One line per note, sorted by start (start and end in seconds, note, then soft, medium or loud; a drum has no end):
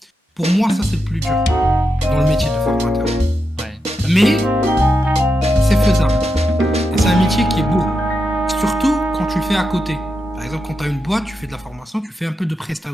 0.43 snare medium
0.69 mid tom medium
0.82 1.58 G#1 medium
0.82 kick soft
0.82 open hi-hat soft
1.22 1.47 C4 medium
1.22 1.49 F5 medium
1.22 closed hi-hat medium
1.46 1.60 C4 medium
1.46 1.61 D#4 soft
1.46 1.85 D#4 medium
1.46 1.61 F#4 medium
1.46 1.61 A4 medium
1.46 1.84 F#5 medium
1.46 kick medium
1.46 ride medium
1.62 2.37 F1 medium
2.01 2.38 C4 medium
2.01 2.43 D#5 medium
2.01 cross-stick medium
2.01 closed hi-hat soft
2.27 open hi-hat soft
2.41 3.16 A#1 medium
2.41 3.16 A#3 medium
2.41 3.17 C#5 medium
2.41 kick soft
2.41 open hi-hat soft
2.66 3.03 A#3 medium
2.66 3.03 C#4 medium
2.66 3.03 F4 soft
2.66 3.04 G#4 medium
2.80 closed hi-hat medium
3.04 3.18 A#3 soft
3.04 3.18 C#4 soft
3.04 3.18 F4 soft
3.04 3.18 A#4 medium
3.04 snare soft
3.19 3.95 D#2 medium
3.19 kick soft
3.19 open hi-hat soft
3.58 cross-stick medium
3.58 closed hi-hat soft
3.85 snare soft
3.85 open hi-hat soft
3.98 4.74 G#1 medium
3.98 kick soft
3.98 open hi-hat soft
4.22 4.60 A#3 medium
4.22 4.60 C4 medium
4.22 4.60 D#4 medium
4.22 4.60 G4 medium
4.38 closed hi-hat medium
4.43 4.64 C4 medium
4.43 4.66 F5 medium
4.62 4.76 A#3 medium
4.62 4.76 C4 medium
4.62 4.76 D#4 medium
4.62 4.76 G4 medium
4.62 open hi-hat soft
4.66 4.78 D#4 medium
4.66 4.80 G5 medium
4.77 5.52 C2 medium
4.77 5.02 D#4 medium
4.77 5.05 G#5 medium
4.77 kick soft
4.77 open hi-hat soft
5.03 5.17 D#4 medium
5.03 5.18 G5 medium
5.15 5.41 C4 medium
5.15 5.44 F5 medium
5.15 cross-stick medium
5.15 closed hi-hat soft
5.41 6.71 C4 medium
5.41 6.70 D#5 medium
5.41 snare soft
5.41 open hi-hat soft
5.56 6.16 G#1 medium
5.56 kick soft
5.56 open hi-hat soft
5.69 snare soft
5.82 snare soft
5.94 closed hi-hat medium
6.08 snare soft
6.20 6.33 G1 medium
6.20 snare soft
6.20 open hi-hat soft
6.34 6.95 D#2 medium
6.34 snare soft
6.48 high tom soft
6.59 6.98 A#3 medium
6.59 6.99 C4 medium
6.59 7.00 D#4 medium
6.59 7.00 G4 medium
6.59 high tom medium
6.73 snare soft
6.93 11.76 G#2 medium
6.93 11.77 G#3 medium
6.98 11.75 G#1 medium
6.98 11.79 A#3 medium
6.98 11.06 D#4 medium
6.98 11.76 G#5 medium
6.98 kick medium
6.98 crash medium
7.02 11.82 G3 medium
7.02 11.81 C4 medium
7.53 11.75 A#4 soft
7.60 11.79 D#5 soft
7.68 11.83 G5 soft
7.77 11.87 A#5 soft
7.88 11.93 D#6 soft
7.99 11.98 G6 soft
8.10 12.04 A#6 soft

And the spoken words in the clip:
Pour moi, ça c'est le plus dur dans le métier de formateur. Mais c'est faisable. Hmm. Et c'est un métier qui est beau. Surtout quand tu le fais à côté. Par exemple, quand tu as une boîte, tu fais de la formation, tu fais un peu de presta